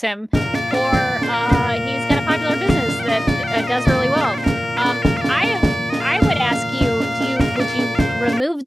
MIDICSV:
0, 0, Header, 1, 3, 480
1, 0, Start_track
1, 0, Key_signature, -2, "major"
1, 0, Tempo, 392157
1, 414, Time_signature, 6, 3, 24, 8
1, 10283, End_track
2, 0, Start_track
2, 0, Title_t, "Bagpipes"
2, 0, Program_c, 0, 109
2, 428, Note_on_c, 0, 46, 89
2, 428, Note_on_c, 0, 58, 89
2, 428, Note_on_c, 0, 70, 93
2, 671, Note_off_c, 0, 70, 0
2, 671, Note_on_c, 0, 74, 87
2, 867, Note_off_c, 0, 74, 0
2, 867, Note_on_c, 0, 77, 107
2, 908, Note_off_c, 0, 77, 0
2, 908, Note_on_c, 0, 74, 107
2, 1506, Note_off_c, 0, 74, 0
2, 1506, Note_on_c, 0, 72, 79
2, 1640, Note_off_c, 0, 72, 0
2, 1640, Note_on_c, 0, 70, 75
2, 1837, Note_off_c, 0, 70, 0
2, 1837, Note_on_c, 0, 72, 78
2, 1886, Note_off_c, 0, 72, 0
2, 1886, Note_on_c, 0, 70, 78
2, 3298, Note_off_c, 0, 70, 0
2, 3298, Note_on_c, 0, 77, 113
2, 3669, Note_off_c, 0, 77, 0
2, 3669, Note_on_c, 0, 79, 71
2, 3710, Note_off_c, 0, 79, 0
2, 3710, Note_on_c, 0, 77, 71
2, 3773, Note_off_c, 0, 77, 0
2, 3773, Note_on_c, 0, 75, 104
2, 4011, Note_off_c, 0, 75, 0
2, 4011, Note_on_c, 0, 74, 94
2, 4204, Note_off_c, 0, 74, 0
2, 4204, Note_on_c, 0, 79, 95
2, 4255, Note_off_c, 0, 79, 0
2, 4255, Note_on_c, 0, 77, 95
2, 4402, Note_off_c, 0, 77, 0
2, 4402, Note_on_c, 0, 79, 63
2, 4457, Note_off_c, 0, 79, 0
2, 4457, Note_on_c, 0, 77, 63
2, 4494, Note_off_c, 0, 77, 0
2, 4494, Note_on_c, 0, 75, 89
2, 4718, Note_off_c, 0, 75, 0
2, 4718, Note_on_c, 0, 74, 94
2, 5151, Note_off_c, 0, 74, 0
2, 5151, Note_on_c, 0, 77, 93
2, 5197, Note_off_c, 0, 77, 0
2, 5197, Note_on_c, 0, 72, 93
2, 5314, Note_off_c, 0, 72, 0
2, 5314, Note_on_c, 0, 74, 53
2, 5359, Note_off_c, 0, 74, 0
2, 5359, Note_on_c, 0, 72, 53
2, 5435, Note_off_c, 0, 72, 0
2, 5435, Note_on_c, 0, 70, 89
2, 5845, Note_off_c, 0, 70, 0
2, 5845, Note_on_c, 0, 77, 90
2, 5900, Note_off_c, 0, 77, 0
2, 5900, Note_on_c, 0, 74, 90
2, 6149, Note_off_c, 0, 74, 0
2, 6149, Note_on_c, 0, 70, 86
2, 6326, Note_off_c, 0, 70, 0
2, 6326, Note_on_c, 0, 77, 81
2, 6379, Note_off_c, 0, 77, 0
2, 6379, Note_on_c, 0, 74, 81
2, 6550, Note_off_c, 0, 74, 0
2, 6550, Note_on_c, 0, 75, 69
2, 6614, Note_off_c, 0, 75, 0
2, 6614, Note_on_c, 0, 74, 91
2, 7221, Note_off_c, 0, 74, 0
2, 7221, Note_on_c, 0, 75, 77
2, 7347, Note_off_c, 0, 75, 0
2, 7347, Note_on_c, 0, 77, 86
2, 7504, Note_off_c, 0, 77, 0
2, 7504, Note_on_c, 0, 79, 70
2, 7588, Note_off_c, 0, 79, 0
2, 7588, Note_on_c, 0, 77, 89
2, 9017, Note_off_c, 0, 77, 0
2, 9017, Note_on_c, 0, 79, 90
2, 9064, Note_off_c, 0, 79, 0
2, 9064, Note_on_c, 0, 70, 90
2, 9252, Note_off_c, 0, 70, 0
2, 9252, Note_on_c, 0, 77, 98
2, 9300, Note_off_c, 0, 77, 0
2, 9300, Note_on_c, 0, 74, 98
2, 9732, Note_off_c, 0, 74, 0
2, 9732, Note_on_c, 0, 77, 89
2, 9780, Note_off_c, 0, 77, 0
2, 9780, Note_on_c, 0, 72, 89
2, 10196, Note_off_c, 0, 72, 0
2, 10196, Note_on_c, 0, 74, 79
2, 10250, Note_off_c, 0, 74, 0
2, 10283, Note_off_c, 0, 46, 0
2, 10283, Note_off_c, 0, 58, 0
2, 10283, End_track
3, 0, Start_track
3, 0, Title_t, "Drums"
3, 408, Note_on_c, 9, 35, 58
3, 408, Note_on_c, 9, 38, 91
3, 530, Note_off_c, 9, 35, 0
3, 530, Note_off_c, 9, 38, 0
3, 657, Note_on_c, 9, 38, 70
3, 779, Note_off_c, 9, 38, 0
3, 892, Note_on_c, 9, 38, 67
3, 1012, Note_off_c, 9, 38, 0
3, 1012, Note_on_c, 9, 38, 27
3, 1134, Note_off_c, 9, 38, 0
3, 1134, Note_on_c, 9, 35, 52
3, 1134, Note_on_c, 9, 38, 83
3, 1256, Note_off_c, 9, 35, 0
3, 1256, Note_off_c, 9, 38, 0
3, 1490, Note_on_c, 9, 38, 72
3, 1612, Note_off_c, 9, 38, 0
3, 1740, Note_on_c, 9, 38, 29
3, 1853, Note_off_c, 9, 38, 0
3, 1853, Note_on_c, 9, 35, 59
3, 1853, Note_on_c, 9, 38, 96
3, 1975, Note_off_c, 9, 35, 0
3, 1975, Note_off_c, 9, 38, 0
3, 2453, Note_on_c, 9, 38, 27
3, 2575, Note_off_c, 9, 38, 0
3, 2575, Note_on_c, 9, 35, 49
3, 2575, Note_on_c, 9, 38, 96
3, 2697, Note_off_c, 9, 35, 0
3, 2697, Note_off_c, 9, 38, 0
3, 2813, Note_on_c, 9, 38, 79
3, 2935, Note_off_c, 9, 38, 0
3, 2939, Note_on_c, 9, 38, 28
3, 3055, Note_off_c, 9, 38, 0
3, 3055, Note_on_c, 9, 38, 73
3, 3177, Note_off_c, 9, 38, 0
3, 3290, Note_on_c, 9, 35, 61
3, 3290, Note_on_c, 9, 38, 99
3, 3412, Note_off_c, 9, 35, 0
3, 3412, Note_off_c, 9, 38, 0
3, 3530, Note_on_c, 9, 38, 68
3, 3653, Note_off_c, 9, 38, 0
3, 3768, Note_on_c, 9, 38, 67
3, 3888, Note_off_c, 9, 38, 0
3, 3888, Note_on_c, 9, 38, 27
3, 4006, Note_off_c, 9, 38, 0
3, 4006, Note_on_c, 9, 35, 52
3, 4006, Note_on_c, 9, 38, 87
3, 4129, Note_off_c, 9, 35, 0
3, 4129, Note_off_c, 9, 38, 0
3, 4369, Note_on_c, 9, 38, 67
3, 4491, Note_off_c, 9, 38, 0
3, 4613, Note_on_c, 9, 38, 28
3, 4733, Note_off_c, 9, 38, 0
3, 4733, Note_on_c, 9, 35, 61
3, 4733, Note_on_c, 9, 38, 94
3, 4855, Note_off_c, 9, 35, 0
3, 4855, Note_off_c, 9, 38, 0
3, 5095, Note_on_c, 9, 38, 68
3, 5217, Note_off_c, 9, 38, 0
3, 5339, Note_on_c, 9, 38, 29
3, 5461, Note_off_c, 9, 38, 0
3, 5462, Note_on_c, 9, 35, 48
3, 5462, Note_on_c, 9, 38, 93
3, 5584, Note_off_c, 9, 35, 0
3, 5584, Note_off_c, 9, 38, 0
3, 5820, Note_on_c, 9, 38, 29
3, 5935, Note_off_c, 9, 38, 0
3, 5935, Note_on_c, 9, 38, 75
3, 6057, Note_off_c, 9, 38, 0
3, 6178, Note_on_c, 9, 35, 64
3, 6178, Note_on_c, 9, 38, 91
3, 6301, Note_off_c, 9, 35, 0
3, 6301, Note_off_c, 9, 38, 0
3, 6419, Note_on_c, 9, 38, 82
3, 6542, Note_off_c, 9, 38, 0
3, 6653, Note_on_c, 9, 38, 74
3, 6776, Note_off_c, 9, 38, 0
3, 6777, Note_on_c, 9, 38, 28
3, 6892, Note_off_c, 9, 38, 0
3, 6892, Note_on_c, 9, 35, 57
3, 6892, Note_on_c, 9, 38, 100
3, 7014, Note_off_c, 9, 35, 0
3, 7014, Note_off_c, 9, 38, 0
3, 7254, Note_on_c, 9, 38, 73
3, 7377, Note_off_c, 9, 38, 0
3, 7497, Note_on_c, 9, 38, 29
3, 7613, Note_off_c, 9, 38, 0
3, 7613, Note_on_c, 9, 35, 69
3, 7613, Note_on_c, 9, 38, 107
3, 7735, Note_off_c, 9, 35, 0
3, 7735, Note_off_c, 9, 38, 0
3, 7972, Note_on_c, 9, 38, 74
3, 8094, Note_off_c, 9, 38, 0
3, 8214, Note_on_c, 9, 38, 30
3, 8335, Note_off_c, 9, 38, 0
3, 8335, Note_on_c, 9, 35, 49
3, 8335, Note_on_c, 9, 38, 85
3, 8458, Note_off_c, 9, 35, 0
3, 8458, Note_off_c, 9, 38, 0
3, 8572, Note_on_c, 9, 38, 74
3, 8695, Note_off_c, 9, 38, 0
3, 8700, Note_on_c, 9, 38, 26
3, 8821, Note_off_c, 9, 38, 0
3, 8821, Note_on_c, 9, 38, 76
3, 8943, Note_off_c, 9, 38, 0
3, 9052, Note_on_c, 9, 35, 57
3, 9052, Note_on_c, 9, 38, 93
3, 9174, Note_off_c, 9, 35, 0
3, 9174, Note_off_c, 9, 38, 0
3, 9298, Note_on_c, 9, 38, 73
3, 9418, Note_off_c, 9, 38, 0
3, 9418, Note_on_c, 9, 38, 28
3, 9534, Note_off_c, 9, 38, 0
3, 9534, Note_on_c, 9, 38, 77
3, 9657, Note_off_c, 9, 38, 0
3, 9775, Note_on_c, 9, 35, 52
3, 9775, Note_on_c, 9, 38, 94
3, 9898, Note_off_c, 9, 35, 0
3, 9898, Note_off_c, 9, 38, 0
3, 10132, Note_on_c, 9, 38, 76
3, 10254, Note_off_c, 9, 38, 0
3, 10283, End_track
0, 0, End_of_file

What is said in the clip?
him or uh, he's got a popular business that uh, does really well. Um, I I would ask you, do you would you remove